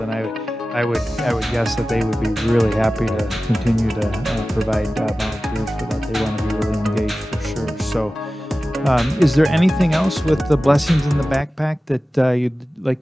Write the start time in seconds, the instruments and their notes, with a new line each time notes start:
Already playing: analog synth pad C#3 G#3 D#4
0.12 clean electric guitar D#4
0.24 tine electric piano D#4 G#4 B4, muted clean electric guitar stroke
0.36 clean electric guitar D#4
0.48 clean electric guitar C#4, synth pluck C#5, tine electric piano G#5
0.59 tine electric piano D#4 G#4 C#5
0.71 tine electric piano C#5, muted clean electric guitar stroke
0.83 clean electric guitar C#4, tine electric piano G#4 C#5
0.95 analog synth bass C#2, analog synth pad C#3 G#3 D#4, tine electric piano D#4 G#4 C#5, synth pluck D#5, kick, closed hi-hat, crash, shaker
1.07 analog synth bass C#2, muted clean electric guitar stroke, closed hi-hat, shaker
1.18 analog synth bass C#3, clean electric guitar B3, synth pluck F#5, closed hi-hat
1.30 clean electric guitar C#4, kick, closed hi-hat, shaker
1.42 analog synth bass C#2, muted clean electric guitar stroke, clap, closed hi-hat, shaker
1.54 closed hi-hat, shaker
1.65 analog synth bass C#3, tine electric piano D#4 G#4 C#5, clean electric guitar D#4, synth pluck G#5, kick, closed hi-hat, shaker
1.78 analog synth bass C#3, clean electric guitar C#4, closed hi-hat, shaker
1.89 analog synth bass G#1, synth pluck F#5, closed hi-hat, shaker
2.01 clean electric guitar D#4, closed hi-hat, shaker
2.13 analog synth bass C#3, tine electric piano D#4 G#4 B4, muted clean electric guitar stroke, kick, closed hi-hat, shaker
2.25 clean electric guitar D#4, closed hi-hat, shaker
2.37 analog synth bass C#2, clean electric guitar C#4, clap, closed hi-hat, shaker
2.48 tine electric piano D#4 G#4 C#5, closed hi-hat, shaker
2.60 analog synth bass F#2, analog synth pad E3 A3 F#4, tine electric piano A3 C#4 E4 F#4 C#5, muted clean electric guitar stroke, kick, closed hi-hat, shaker
2.72 clean electric guitar C#4, closed hi-hat, shaker
2.84 synth pluck E5, kick, closed hi-hat, shaker
2.96 analog synth bass F#1, muted clean electric guitar stroke, closed hi-hat, shaker
3.07 analog synth bass F#2, clean electric guitar B3, synth pluck C#5, closed hi-hat
3.19 clean electric guitar C#4, kick, closed hi-hat, shaker
3.31 analog synth bass F#1, muted clean electric guitar stroke, clap, closed hi-hat, shaker
3.43 closed hi-hat, shaker
3.54 analog synth bass F#2, tine electric piano A3 C#4 E4 F#4 E5, clean electric guitar E4, kick, closed hi-hat, shaker
3.67 analog synth bass F#2, clean electric guitar C#4, closed hi-hat, shaker
3.78 analog synth bass C#2, closed hi-hat, shaker
3.90 clean electric guitar E4, closed hi-hat, shaker
4.02 analog synth bass F#2, tine electric piano A3 C#4 E4 F#4 C#5, muted clean electric guitar stroke, kick, closed hi-hat, shaker
4.14 clean electric guitar E4, closed hi-hat, shaker
4.26 analog synth bass F#1, clean electric guitar C#4, synth pluck C#5, clap, closed hi-hat, shaker
4.37 tine electric piano A3 C#4 E4 F#4 C#5, closed hi-hat, shaker
4.49 analog synth bass F#2, muted clean electric guitar stroke, kick, closed hi-hat, shaker
4.61 clean electric guitar C#4, tine electric piano F#4 C#5, closed hi-hat, shaker
4.73 analog synth bass C#2, analog synth pad C#3 G#3 D#4, tine electric piano D#4 G#4 C#5, synth pluck D#5, kick, closed hi-hat, shaker
4.85 analog synth bass C#2, muted clean electric guitar stroke, closed hi-hat, shaker
4.96 analog synth bass C#3, clean electric guitar B3, synth pluck F#5, closed hi-hat
5.08 clean electric guitar C#4, kick, closed hi-hat, shaker
5.20 analog synth bass C#2, muted clean electric guitar stroke, clap, closed hi-hat, shaker
5.32 closed hi-hat, shaker
5.44 analog synth bass C#3, tine electric piano D#4 G#4 C#5, clean electric guitar D#4, synth pluck G#5, kick, closed hi-hat, shaker
5.56 analog synth bass C#3, clean electric guitar C#4, closed hi-hat, shaker
5.67 analog synth bass G#1, synth pluck F#5, closed hi-hat, shaker
5.79 clean electric guitar D#4, closed hi-hat, shaker
5.91 analog synth bass C#3, tine electric piano D#4 G#4 D#5, muted clean electric guitar stroke, kick, closed hi-hat, shaker
6.03 clean electric guitar D#4, closed hi-hat, shaker
6.15 analog synth bass C#2, clean electric guitar C#4, synth pluck F#5, clap, closed hi-hat, shaker
6.26 tine electric piano D#4 G#4 C#5, closed hi-hat, shaker
6.38 analog synth bass G#2, analog synth pad C#3, tine electric piano D#4 G#4 C#5, muted clean electric guitar stroke, kick, closed hi-hat, shaker
6.50 clean electric guitar C#4, closed hi-hat, shaker
6.62 synth pluck E5, kick, closed hi-hat, shaker
6.74 analog synth bass G#1, muted clean electric guitar stroke, closed hi-hat, shaker
6.85 analog synth bass G#2, clean electric guitar B3, synth pluck D#5, closed hi-hat
6.97 clean electric guitar C#4, kick, closed hi-hat, shaker
7.09 analog synth bass G#1, muted clean electric guitar stroke, clap, closed hi-hat, shaker
7.21 closed hi-hat, shaker
7.32 analog synth bass G#2, tine electric piano D#4 G#4 B4, clean electric guitar D#4, kick, closed hi-hat, shaker
7.45 analog synth bass G#2, clean electric guitar C#4, closed hi-hat, shaker
7.56 analog synth bass D#2, closed hi-hat, shaker
7.68 clean electric guitar D#4, closed hi-hat, shaker
7.80 analog synth bass G#2, tine electric piano D#4 G#4 C#5, muted clean electric guitar stroke, kick, closed hi-hat, shaker
7.92 clean electric guitar D#4, closed hi-hat, shaker
8.15 tine electric piano D#4 G#4 C#5
8.39 tine electric piano G#4 C#5
8.51 analog synth bass C#2, tine electric piano D#4 G#4 C#5, kick, closed hi-hat, shaker
8.63 analog synth bass C#2, muted clean electric guitar stroke, closed hi-hat, shaker
8.75 analog synth bass C#3, clean electric guitar B3, synth pluck C#5, closed hi-hat
8.86 clean electric guitar C#4, kick, closed hi-hat, shaker
8.98 analog synth bass C#2, muted clean electric guitar stroke, clap, closed hi-hat, shaker
9.10 closed hi-hat, shaker
9.22 analog synth bass C#3, tine electric piano D#4 G#4 C#5, clean electric guitar D#4, synth pluck C#5, kick, closed hi-hat, shaker
9.34 analog synth bass C#3, clean electric guitar C#4, closed hi-hat, shaker
9.45 analog synth bass G#1, synth pluck G#5, closed hi-hat, shaker
9.57 clean electric guitar D#4, closed hi-hat, shaker
9.69 analog synth bass C#3, tine electric piano D#4 G#4 C#5, synth pluck G#5, muted clean electric guitar stroke, kick, closed hi-hat, shaker
9.81 clean electric guitar D#4, closed hi-hat, shaker
9.93 analog synth bass C#2, clean electric guitar C#4, clap, closed hi-hat, shaker
10.04 tine electric piano D#4 G#4 C#5, closed hi-hat, shaker
10.16 analog synth bass F#2, analog synth pad E3 A3 F#4, tine electric piano A3 C#4 E4 F#4 C#5, muted clean electric guitar stroke, kick, closed hi-hat, shaker
10.28 clean electric guitar C#4, closed hi-hat, shaker
10.40 synth pluck F#5, kick, closed hi-hat
10.52 analog synth bass F#1, closed hi-hat
10.64 analog synth bass F#2, closed hi-hat
10.75 kick, closed hi-hat
10.87 analog synth bass F#1, clap, closed hi-hat
10.99 closed hi-hat
11.10 analog synth bass F#2, tine electric piano A3 C#4 E4 F#4 C#5, kick, closed hi-hat
11.22 analog synth bass F#2, closed hi-hat
11.34 analog synth bass C#2, closed hi-hat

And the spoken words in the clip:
And I, I would, I would guess that they would be really happy to continue to uh, provide uh, volunteers for that. They want to be really engaged for sure. So, Um, is there anything else with the blessings in the backpack that uh, you'd like